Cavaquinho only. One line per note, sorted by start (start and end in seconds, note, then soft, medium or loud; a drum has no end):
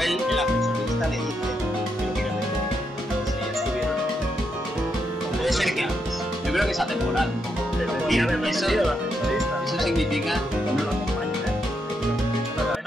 0.07 0.18 A#4 medium
0.07 0.19 C5 medium
0.07 0.19 D#5 medium
0.19 0.32 F#4 soft
0.19 0.32 A#4 medium
0.19 0.31 C5 medium
0.19 0.30 D#5 medium
0.31 0.46 A#4 medium
0.31 0.46 C5 medium
0.31 0.45 D#5 medium
0.48 0.74 F#4 medium
0.48 0.74 A#4 medium
0.48 0.74 C#5 medium
0.48 0.75 D#5 medium
0.75 muted cavaquinho stroke soft
0.87 1.02 A#4 medium
0.87 1.02 C#5 medium
0.87 1.01 D#5 medium
1.04 1.16 F#4 soft
1.04 1.17 A#4 medium
1.04 1.17 C#5 medium
1.04 1.17 D#5 medium
1.18 1.29 A#4 soft
1.18 1.30 C#5 medium
1.18 1.30 D#5 medium
1.29 1.43 F#4 medium
1.29 1.43 A#4 medium
1.29 1.42 C#5 medium
1.29 1.41 D#5 medium
1.42 1.58 A#4 medium
1.42 1.57 C#5 medium
1.42 1.57 D#5 medium
1.59 1.72 D#4 medium
1.59 1.73 G#4 medium
1.59 1.73 C5 medium
1.59 1.73 F#5 medium
1.74 1.85 G#4 medium
1.74 1.86 C5 medium
1.74 1.86 F#5 medium
1.86 muted cavaquinho stroke soft
1.98 2.28 G#4 medium
1.98 2.27 C5 medium
1.98 2.27 F#5 medium
2.29 2.41 G#4 medium
2.29 2.42 C5 medium
2.29 2.42 F#5 medium
2.42 2.55 D#4 medium
2.42 2.56 G#4 medium
2.42 2.55 C5 medium
2.42 2.54 F#5 medium
2.55 2.70 G#4 medium
2.55 2.69 C5 medium
2.55 2.69 F#5 medium
2.71 2.96 F4 soft
2.71 2.97 C5 soft
2.71 2.97 C#5 medium
2.71 2.97 F5 medium
2.98 muted cavaquinho stroke soft
3.10 3.25 C5 medium
3.10 3.25 C#5 medium
3.10 3.24 F5 medium
3.26 3.39 F4 medium
3.26 3.40 C5 medium
3.26 3.40 C#5 soft
3.26 3.40 F5 medium
3.41 3.53 C5 medium
3.41 3.54 C#5 medium
3.41 3.54 F5 medium
3.53 3.67 F4 medium
3.53 3.67 C5 medium
3.53 3.65 C#5 medium
3.53 3.64 F5 medium
3.66 3.81 C5 medium
3.66 3.81 C#5 medium
3.66 3.80 F5 medium
3.82 3.95 F#4 medium
3.82 3.96 A#4 medium
3.82 3.96 C#5 medium
3.82 3.96 D#5 medium
3.97 4.08 A#4 medium
3.97 4.08 C#5 medium
3.97 4.09 D#5 medium
4.09 muted cavaquinho stroke soft
4.21 4.51 A#4 medium
4.21 4.50 C#5 medium
4.21 4.50 D#5 medium
4.52 4.64 A#4 medium
4.52 4.64 C#5 medium
4.52 4.65 D#5 medium
4.64 4.78 F#4 medium
4.64 4.78 A#4 medium
4.64 4.77 C#5 medium
4.64 4.76 D#5 medium
4.77 4.92 A#4 medium
4.77 4.92 C#5 medium
4.77 4.91 D#5 medium
4.93 5.19 D#4 medium
4.93 5.19 A4 medium
4.93 5.19 C5 medium
4.93 5.20 F5 medium
5.20 muted cavaquinho stroke soft
5.33 5.48 A4 medium
5.33 5.48 C5 medium
5.33 5.47 F5 medium
5.49 5.62 D#4 medium
5.49 5.63 A4 soft
5.49 5.63 C5 medium
5.49 5.62 F5 medium
5.64 5.75 A4 medium
5.64 5.76 C5 medium
5.64 5.77 F5 medium
5.76 5.90 D#4 medium
5.76 5.89 A4 medium
5.76 5.88 C5 medium
5.76 5.87 F5 medium
5.89 6.04 A4 medium
5.89 6.04 C5 medium
5.89 6.03 F5 medium
6.05 6.18 D#4 medium
6.05 6.18 A4 medium
6.05 6.19 C5 medium
6.05 6.18 F5 medium
6.19 6.31 A4 medium
6.19 6.31 C5 medium
6.19 6.32 F5 medium
6.32 muted cavaquinho stroke soft
6.44 6.74 A4 medium
6.44 6.73 C5 medium
6.44 6.73 F5 medium
6.76 6.87 A4 medium
6.76 6.88 C5 medium
6.76 6.88 F5 medium
6.88 7.01 D#4 medium
6.88 7.02 A4 soft
6.88 7.00 C5 medium
6.88 6.99 F5 medium
7.00 7.16 A4 medium
7.00 7.15 C5 medium
7.00 7.15 F5 medium
7.17 7.43 G#4 medium
7.17 7.43 C#5 medium
7.17 7.43 F5 medium
7.17 7.44 A#5 medium
7.44 muted cavaquinho stroke soft
7.56 7.71 C#5 medium
7.56 7.71 F5 medium
7.56 7.70 A#5 medium
7.73 7.86 G#4 soft
7.73 7.86 C#5 soft
7.73 7.87 F5 medium
7.73 7.86 A#5 soft
7.87 7.99 C#5 soft
7.87 7.99 F5 medium
7.87 8.00 A#5 medium
7.99 8.13 G#4 medium
7.99 8.13 C#5 medium
7.99 8.12 F5 medium
7.99 8.11 A#5 medium
8.12 8.27 C#5 medium
8.12 8.27 F5 medium
8.12 8.26 A#5 medium
8.29 8.42 F#4 medium
8.29 8.42 A#4 medium
8.29 8.42 C5 medium
8.29 8.42 D#5 medium
8.43 8.55 A#4 medium
8.43 8.55 C5 medium
8.43 8.56 D#5 medium
8.56 muted cavaquinho stroke soft
8.68 8.97 A#4 medium
8.68 8.97 C5 medium
8.68 8.96 D#5 medium
8.99 9.10 A#4 medium
8.99 9.11 C5 medium
8.99 9.12 D#5 medium
9.11 9.24 F#4 medium
9.11 9.25 A#4 soft
9.11 9.23 C5 medium
9.11 9.22 D#5 medium
9.23 9.39 A#4 medium
9.23 9.38 C5 medium
9.23 9.38 D#5 medium
9.40 9.65 F4 medium
9.40 9.66 C5 medium
9.40 9.66 C#5 medium
9.40 9.66 F5 medium
9.67 muted cavaquinho stroke soft
9.78 9.94 C5 medium
9.78 9.94 C#5 medium
9.78 9.93 F5 medium
9.95 10.08 F4 medium
9.95 10.09 C5 medium
9.95 10.09 C#5 medium
9.95 10.09 F5 medium
10.10 10.21 C5 medium
10.10 10.22 C#5 medium
10.10 10.23 F5 medium
10.22 10.36 F4 medium
10.22 10.36 C5 medium
10.22 10.35 C#5 medium
10.22 10.34 F5 medium
10.35 10.50 C5 medium
10.35 10.50 C#5 medium
10.35 10.49 F5 medium
10.51 10.64 D#4 medium
10.51 10.64 G#4 medium
10.51 10.65 C5 medium
10.51 10.64 F#5 medium
10.66 10.77 G#4 medium
10.66 10.77 C5 medium
10.66 10.78 F#5 medium
10.78 muted cavaquinho stroke soft
10.90 11.19 G#4 medium
10.90 11.19 C5 medium
10.90 11.18 F#5 medium
11.22 11.33 G#4 medium
11.22 11.34 C5 medium
11.22 11.34 F#5 medium
11.34 11.47 D#4 soft
11.34 11.47 G#4 medium
11.34 11.46 C5 medium
11.34 11.45 F#5 medium
11.46 11.61 G#4 medium
11.46 11.61 C5 medium
11.46 11.60 F#5 medium
11.63 11.88 D#4 soft
11.63 11.88 G#4 soft
11.63 11.89 C#5 medium
11.63 11.89 D#5 medium
11.89 muted cavaquinho stroke soft
12.02 12.17 G#4 medium
12.02 12.17 C#5 medium
12.02 12.16 D#5 medium
12.18 12.31 D#4 medium
12.18 12.32 G#4 medium
12.18 12.32 C#5 medium
12.18 12.32 D#5 medium
12.33 12.44 G#4 medium
12.33 12.45 C#5 medium
12.33 12.45 D#5 medium
12.45 12.58 D#4 medium
12.45 12.58 G#4 medium
12.45 12.57 C#5 medium
12.45 12.56 D#5 medium
12.57 12.73 G#4 medium
12.57 12.72 C#5 medium
12.57 12.72 D#5 medium